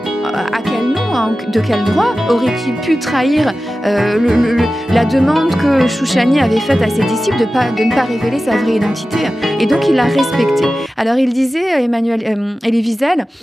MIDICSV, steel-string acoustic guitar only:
0, 0, Header, 1, 2, 480
1, 0, Start_track
1, 0, Tempo, 604839
1, 39, Time_signature, 4, 2, 24, 8
1, 8618, End_track
2, 0, Start_track
2, 0, Title_t, "Steel-string acoustic guitar"
2, 0, Program_c, 0, 25
2, 26, Note_on_c, 0, 56, 65
2, 31, Note_on_c, 0, 59, 65
2, 38, Note_on_c, 0, 63, 71
2, 40, Note_on_c, 0, 66, 75
2, 260, Note_off_c, 0, 56, 0
2, 267, Note_off_c, 0, 59, 0
2, 269, Note_on_c, 0, 56, 49
2, 274, Note_off_c, 0, 63, 0
2, 276, Note_on_c, 0, 59, 57
2, 280, Note_off_c, 0, 66, 0
2, 284, Note_on_c, 0, 63, 61
2, 289, Note_on_c, 0, 66, 58
2, 380, Note_off_c, 0, 66, 0
2, 390, Note_on_c, 0, 66, 48
2, 391, Note_off_c, 0, 63, 0
2, 394, Note_off_c, 0, 56, 0
2, 398, Note_off_c, 0, 59, 0
2, 401, Note_on_c, 0, 63, 39
2, 411, Note_on_c, 0, 59, 41
2, 505, Note_off_c, 0, 59, 0
2, 509, Note_off_c, 0, 63, 0
2, 510, Note_on_c, 0, 56, 70
2, 515, Note_off_c, 0, 66, 0
2, 515, Note_on_c, 0, 59, 76
2, 519, Note_on_c, 0, 63, 75
2, 524, Note_on_c, 0, 66, 77
2, 621, Note_off_c, 0, 66, 0
2, 630, Note_on_c, 0, 66, 45
2, 631, Note_off_c, 0, 63, 0
2, 635, Note_off_c, 0, 56, 0
2, 637, Note_off_c, 0, 59, 0
2, 641, Note_on_c, 0, 63, 40
2, 652, Note_on_c, 0, 59, 36
2, 751, Note_off_c, 0, 59, 0
2, 754, Note_on_c, 0, 56, 59
2, 755, Note_off_c, 0, 66, 0
2, 758, Note_off_c, 0, 63, 0
2, 760, Note_on_c, 0, 59, 53
2, 767, Note_on_c, 0, 63, 61
2, 774, Note_on_c, 0, 66, 55
2, 863, Note_off_c, 0, 66, 0
2, 871, Note_off_c, 0, 63, 0
2, 872, Note_on_c, 0, 66, 45
2, 877, Note_off_c, 0, 56, 0
2, 880, Note_off_c, 0, 59, 0
2, 880, Note_on_c, 0, 63, 40
2, 890, Note_on_c, 0, 59, 40
2, 1234, Note_off_c, 0, 59, 0
2, 1235, Note_on_c, 0, 56, 51
2, 1236, Note_off_c, 0, 66, 0
2, 1240, Note_off_c, 0, 63, 0
2, 1243, Note_on_c, 0, 59, 53
2, 1249, Note_on_c, 0, 63, 53
2, 1253, Note_on_c, 0, 66, 53
2, 1340, Note_off_c, 0, 66, 0
2, 1350, Note_on_c, 0, 66, 47
2, 1354, Note_off_c, 0, 63, 0
2, 1358, Note_off_c, 0, 56, 0
2, 1362, Note_off_c, 0, 59, 0
2, 1363, Note_on_c, 0, 63, 39
2, 1371, Note_on_c, 0, 59, 40
2, 1467, Note_off_c, 0, 59, 0
2, 1468, Note_off_c, 0, 63, 0
2, 1470, Note_on_c, 0, 56, 70
2, 1473, Note_off_c, 0, 66, 0
2, 1477, Note_on_c, 0, 59, 84
2, 1477, Note_on_c, 0, 63, 87
2, 1483, Note_on_c, 0, 66, 76
2, 1575, Note_off_c, 0, 66, 0
2, 1584, Note_on_c, 0, 66, 51
2, 1588, Note_off_c, 0, 63, 0
2, 1595, Note_off_c, 0, 56, 0
2, 1596, Note_off_c, 0, 59, 0
2, 1597, Note_on_c, 0, 63, 50
2, 1606, Note_on_c, 0, 59, 42
2, 1701, Note_off_c, 0, 59, 0
2, 1702, Note_on_c, 0, 56, 51
2, 1711, Note_on_c, 0, 59, 50
2, 1712, Note_off_c, 0, 66, 0
2, 1719, Note_off_c, 0, 63, 0
2, 1721, Note_on_c, 0, 66, 54
2, 1947, Note_off_c, 0, 59, 0
2, 1950, Note_off_c, 0, 56, 0
2, 1951, Note_on_c, 0, 47, 67
2, 1953, Note_on_c, 0, 54, 66
2, 1955, Note_off_c, 0, 66, 0
2, 1957, Note_on_c, 0, 59, 75
2, 1960, Note_on_c, 0, 63, 74
2, 1964, Note_on_c, 0, 66, 76
2, 2175, Note_off_c, 0, 54, 0
2, 2185, Note_off_c, 0, 59, 0
2, 2185, Note_on_c, 0, 54, 52
2, 2191, Note_off_c, 0, 63, 0
2, 2194, Note_on_c, 0, 59, 52
2, 2195, Note_off_c, 0, 66, 0
2, 2196, Note_off_c, 0, 47, 0
2, 2200, Note_on_c, 0, 63, 53
2, 2204, Note_on_c, 0, 66, 60
2, 2296, Note_off_c, 0, 66, 0
2, 2305, Note_on_c, 0, 66, 49
2, 2309, Note_off_c, 0, 63, 0
2, 2313, Note_off_c, 0, 54, 0
2, 2318, Note_off_c, 0, 59, 0
2, 2318, Note_on_c, 0, 63, 42
2, 2327, Note_on_c, 0, 59, 40
2, 2424, Note_off_c, 0, 59, 0
2, 2424, Note_on_c, 0, 47, 68
2, 2426, Note_off_c, 0, 63, 0
2, 2430, Note_off_c, 0, 66, 0
2, 2430, Note_on_c, 0, 54, 71
2, 2433, Note_on_c, 0, 59, 76
2, 2435, Note_on_c, 0, 63, 70
2, 2440, Note_on_c, 0, 66, 81
2, 2539, Note_off_c, 0, 66, 0
2, 2548, Note_on_c, 0, 66, 51
2, 2551, Note_off_c, 0, 63, 0
2, 2552, Note_off_c, 0, 47, 0
2, 2555, Note_off_c, 0, 54, 0
2, 2557, Note_off_c, 0, 59, 0
2, 2561, Note_on_c, 0, 63, 45
2, 2569, Note_on_c, 0, 59, 38
2, 2664, Note_off_c, 0, 59, 0
2, 2666, Note_on_c, 0, 54, 56
2, 2669, Note_off_c, 0, 63, 0
2, 2673, Note_on_c, 0, 59, 55
2, 2675, Note_off_c, 0, 66, 0
2, 2679, Note_on_c, 0, 63, 69
2, 2687, Note_on_c, 0, 66, 70
2, 2779, Note_off_c, 0, 66, 0
2, 2789, Note_on_c, 0, 66, 53
2, 2790, Note_off_c, 0, 63, 0
2, 2793, Note_off_c, 0, 54, 0
2, 2797, Note_off_c, 0, 59, 0
2, 2799, Note_on_c, 0, 63, 48
2, 2809, Note_on_c, 0, 59, 39
2, 3148, Note_off_c, 0, 59, 0
2, 3151, Note_on_c, 0, 54, 56
2, 3155, Note_off_c, 0, 63, 0
2, 3155, Note_off_c, 0, 66, 0
2, 3157, Note_on_c, 0, 59, 60
2, 3164, Note_on_c, 0, 63, 61
2, 3171, Note_on_c, 0, 66, 65
2, 3263, Note_off_c, 0, 66, 0
2, 3273, Note_on_c, 0, 66, 50
2, 3274, Note_off_c, 0, 63, 0
2, 3276, Note_off_c, 0, 54, 0
2, 3279, Note_off_c, 0, 59, 0
2, 3284, Note_on_c, 0, 63, 45
2, 3291, Note_on_c, 0, 59, 43
2, 3392, Note_off_c, 0, 59, 0
2, 3394, Note_on_c, 0, 47, 76
2, 3395, Note_off_c, 0, 63, 0
2, 3397, Note_off_c, 0, 66, 0
2, 3398, Note_on_c, 0, 54, 76
2, 3401, Note_on_c, 0, 59, 86
2, 3405, Note_on_c, 0, 63, 87
2, 3407, Note_on_c, 0, 66, 86
2, 3503, Note_off_c, 0, 66, 0
2, 3513, Note_on_c, 0, 66, 54
2, 3514, Note_off_c, 0, 63, 0
2, 3517, Note_off_c, 0, 47, 0
2, 3519, Note_off_c, 0, 54, 0
2, 3521, Note_off_c, 0, 59, 0
2, 3524, Note_on_c, 0, 63, 47
2, 3534, Note_on_c, 0, 59, 47
2, 3627, Note_off_c, 0, 59, 0
2, 3632, Note_on_c, 0, 54, 59
2, 3636, Note_off_c, 0, 63, 0
2, 3637, Note_off_c, 0, 66, 0
2, 3637, Note_on_c, 0, 59, 63
2, 3646, Note_on_c, 0, 63, 57
2, 3651, Note_on_c, 0, 66, 71
2, 3871, Note_on_c, 0, 42, 61
2, 3875, Note_on_c, 0, 49, 69
2, 3876, Note_off_c, 0, 54, 0
2, 3877, Note_off_c, 0, 59, 0
2, 3878, Note_off_c, 0, 66, 0
2, 3880, Note_off_c, 0, 63, 0
2, 3880, Note_on_c, 0, 52, 74
2, 3880, Note_on_c, 0, 57, 65
2, 3883, Note_on_c, 0, 61, 72
2, 3887, Note_on_c, 0, 66, 74
2, 4102, Note_off_c, 0, 52, 0
2, 4112, Note_off_c, 0, 57, 0
2, 4112, Note_on_c, 0, 52, 52
2, 4116, Note_off_c, 0, 42, 0
2, 4116, Note_off_c, 0, 61, 0
2, 4118, Note_off_c, 0, 49, 0
2, 4121, Note_on_c, 0, 57, 55
2, 4122, Note_off_c, 0, 66, 0
2, 4125, Note_on_c, 0, 61, 62
2, 4131, Note_on_c, 0, 66, 53
2, 4349, Note_off_c, 0, 52, 0
2, 4355, Note_off_c, 0, 57, 0
2, 4355, Note_on_c, 0, 42, 71
2, 4356, Note_off_c, 0, 61, 0
2, 4358, Note_off_c, 0, 66, 0
2, 4358, Note_on_c, 0, 49, 73
2, 4358, Note_on_c, 0, 52, 77
2, 4364, Note_on_c, 0, 57, 75
2, 4366, Note_on_c, 0, 61, 69
2, 4367, Note_on_c, 0, 66, 87
2, 4580, Note_off_c, 0, 52, 0
2, 4589, Note_off_c, 0, 57, 0
2, 4589, Note_on_c, 0, 52, 57
2, 4595, Note_off_c, 0, 61, 0
2, 4597, Note_off_c, 0, 42, 0
2, 4599, Note_off_c, 0, 49, 0
2, 4599, Note_on_c, 0, 57, 62
2, 4602, Note_off_c, 0, 66, 0
2, 4605, Note_on_c, 0, 61, 57
2, 4611, Note_on_c, 0, 66, 62
2, 4698, Note_off_c, 0, 66, 0
2, 4708, Note_on_c, 0, 66, 43
2, 4710, Note_off_c, 0, 61, 0
2, 4713, Note_off_c, 0, 57, 0
2, 4715, Note_off_c, 0, 52, 0
2, 4719, Note_on_c, 0, 61, 40
2, 4722, Note_on_c, 0, 57, 37
2, 4730, Note_on_c, 0, 52, 36
2, 4939, Note_off_c, 0, 66, 0
2, 4948, Note_off_c, 0, 61, 0
2, 4948, Note_on_c, 0, 66, 46
2, 4952, Note_off_c, 0, 57, 0
2, 4957, Note_on_c, 0, 61, 39
2, 4960, Note_off_c, 0, 52, 0
2, 4962, Note_on_c, 0, 57, 39
2, 4969, Note_on_c, 0, 52, 38
2, 5061, Note_off_c, 0, 52, 0
2, 5070, Note_off_c, 0, 57, 0
2, 5070, Note_on_c, 0, 52, 54
2, 5074, Note_off_c, 0, 66, 0
2, 5075, Note_off_c, 0, 61, 0
2, 5079, Note_on_c, 0, 57, 51
2, 5084, Note_on_c, 0, 61, 59
2, 5092, Note_on_c, 0, 66, 59
2, 5312, Note_off_c, 0, 52, 0
2, 5316, Note_off_c, 0, 57, 0
2, 5316, Note_on_c, 0, 42, 73
2, 5319, Note_off_c, 0, 61, 0
2, 5319, Note_off_c, 0, 66, 0
2, 5320, Note_on_c, 0, 49, 78
2, 5322, Note_on_c, 0, 52, 82
2, 5325, Note_on_c, 0, 57, 84
2, 5328, Note_on_c, 0, 61, 86
2, 5329, Note_on_c, 0, 66, 80
2, 5430, Note_off_c, 0, 66, 0
2, 5437, Note_off_c, 0, 61, 0
2, 5438, Note_off_c, 0, 42, 0
2, 5439, Note_on_c, 0, 66, 54
2, 5440, Note_off_c, 0, 49, 0
2, 5441, Note_off_c, 0, 52, 0
2, 5443, Note_off_c, 0, 57, 0
2, 5447, Note_on_c, 0, 61, 45
2, 5452, Note_on_c, 0, 57, 51
2, 5457, Note_on_c, 0, 52, 37
2, 5557, Note_off_c, 0, 57, 0
2, 5559, Note_off_c, 0, 66, 0
2, 5559, Note_on_c, 0, 47, 72
2, 5560, Note_off_c, 0, 52, 0
2, 5563, Note_off_c, 0, 61, 0
2, 5563, Note_on_c, 0, 54, 64
2, 5566, Note_on_c, 0, 57, 68
2, 5569, Note_on_c, 0, 63, 78
2, 5573, Note_on_c, 0, 66, 71
2, 6022, Note_off_c, 0, 54, 0
2, 6031, Note_off_c, 0, 57, 0
2, 6032, Note_on_c, 0, 54, 59
2, 6035, Note_off_c, 0, 63, 0
2, 6039, Note_off_c, 0, 47, 0
2, 6040, Note_on_c, 0, 57, 60
2, 6044, Note_off_c, 0, 66, 0
2, 6045, Note_on_c, 0, 63, 60
2, 6053, Note_on_c, 0, 66, 64
2, 6268, Note_off_c, 0, 54, 0
2, 6271, Note_off_c, 0, 57, 0
2, 6275, Note_on_c, 0, 47, 73
2, 6276, Note_off_c, 0, 63, 0
2, 6278, Note_off_c, 0, 66, 0
2, 6278, Note_on_c, 0, 54, 64
2, 6281, Note_on_c, 0, 57, 77
2, 6286, Note_on_c, 0, 63, 72
2, 6288, Note_on_c, 0, 66, 80
2, 6503, Note_off_c, 0, 54, 0
2, 6511, Note_off_c, 0, 57, 0
2, 6512, Note_on_c, 0, 54, 62
2, 6517, Note_off_c, 0, 47, 0
2, 6518, Note_off_c, 0, 63, 0
2, 6520, Note_on_c, 0, 57, 54
2, 6523, Note_off_c, 0, 66, 0
2, 6528, Note_on_c, 0, 63, 60
2, 6533, Note_on_c, 0, 66, 55
2, 6619, Note_off_c, 0, 66, 0
2, 6629, Note_on_c, 0, 66, 47
2, 6631, Note_off_c, 0, 63, 0
2, 6635, Note_off_c, 0, 54, 0
2, 6637, Note_off_c, 0, 57, 0
2, 6640, Note_on_c, 0, 63, 42
2, 6647, Note_on_c, 0, 57, 45
2, 6861, Note_off_c, 0, 66, 0
2, 6871, Note_on_c, 0, 66, 59
2, 6874, Note_off_c, 0, 63, 0
2, 6882, Note_off_c, 0, 57, 0
2, 6883, Note_on_c, 0, 63, 50
2, 6891, Note_on_c, 0, 57, 42
2, 6988, Note_off_c, 0, 57, 0
2, 6988, Note_on_c, 0, 54, 62
2, 6994, Note_off_c, 0, 63, 0
2, 6995, Note_off_c, 0, 66, 0
2, 6998, Note_on_c, 0, 57, 64
2, 7003, Note_on_c, 0, 63, 62
2, 7009, Note_on_c, 0, 66, 74
2, 7229, Note_off_c, 0, 54, 0
2, 7232, Note_off_c, 0, 57, 0
2, 7234, Note_on_c, 0, 47, 82
2, 7237, Note_off_c, 0, 63, 0
2, 7237, Note_off_c, 0, 66, 0
2, 7239, Note_on_c, 0, 54, 88
2, 7242, Note_on_c, 0, 57, 92
2, 7246, Note_on_c, 0, 63, 102
2, 7247, Note_on_c, 0, 66, 104
2, 7335, Note_off_c, 0, 66, 0
2, 7345, Note_off_c, 0, 63, 0
2, 7345, Note_on_c, 0, 66, 59
2, 7354, Note_on_c, 0, 63, 50
2, 7355, Note_off_c, 0, 57, 0
2, 7356, Note_off_c, 0, 47, 0
2, 7358, Note_off_c, 0, 54, 0
2, 7364, Note_on_c, 0, 57, 45
2, 7582, Note_off_c, 0, 66, 0
2, 7592, Note_on_c, 0, 66, 50
2, 7594, Note_off_c, 0, 63, 0
2, 7601, Note_off_c, 0, 57, 0
2, 7603, Note_on_c, 0, 63, 43
2, 7613, Note_on_c, 0, 57, 41
2, 7711, Note_on_c, 0, 49, 72
2, 7715, Note_off_c, 0, 57, 0
2, 7715, Note_off_c, 0, 66, 0
2, 7715, Note_on_c, 0, 52, 78
2, 7716, Note_off_c, 0, 63, 0
2, 7718, Note_on_c, 0, 61, 83
2, 7719, Note_on_c, 0, 64, 73
2, 7724, Note_on_c, 0, 68, 79
2, 7936, Note_off_c, 0, 52, 0
2, 7941, Note_off_c, 0, 61, 0
2, 7945, Note_on_c, 0, 52, 57
2, 7947, Note_off_c, 0, 64, 0
2, 7951, Note_on_c, 0, 61, 55
2, 7953, Note_off_c, 0, 68, 0
2, 7954, Note_off_c, 0, 49, 0
2, 7957, Note_on_c, 0, 64, 57
2, 7963, Note_on_c, 0, 68, 65
2, 8179, Note_off_c, 0, 52, 0
2, 8181, Note_off_c, 0, 61, 0
2, 8184, Note_on_c, 0, 49, 74
2, 8186, Note_off_c, 0, 64, 0
2, 8189, Note_on_c, 0, 52, 68
2, 8190, Note_off_c, 0, 68, 0
2, 8191, Note_on_c, 0, 61, 82
2, 8195, Note_on_c, 0, 64, 84
2, 8199, Note_on_c, 0, 68, 88
2, 8414, Note_off_c, 0, 52, 0
2, 8421, Note_off_c, 0, 61, 0
2, 8424, Note_on_c, 0, 52, 58
2, 8430, Note_off_c, 0, 64, 0
2, 8430, Note_on_c, 0, 61, 58
2, 8431, Note_off_c, 0, 49, 0
2, 8433, Note_off_c, 0, 68, 0
2, 8440, Note_on_c, 0, 64, 58
2, 8443, Note_on_c, 0, 68, 60
2, 8540, Note_off_c, 0, 68, 0
2, 8550, Note_off_c, 0, 52, 0
2, 8550, Note_on_c, 0, 68, 48
2, 8553, Note_off_c, 0, 61, 0
2, 8553, Note_off_c, 0, 64, 0
2, 8562, Note_on_c, 0, 64, 51
2, 8571, Note_on_c, 0, 61, 38
2, 8618, Note_off_c, 0, 61, 0
2, 8618, Note_off_c, 0, 64, 0
2, 8618, Note_off_c, 0, 68, 0
2, 8618, End_track
0, 0, End_of_file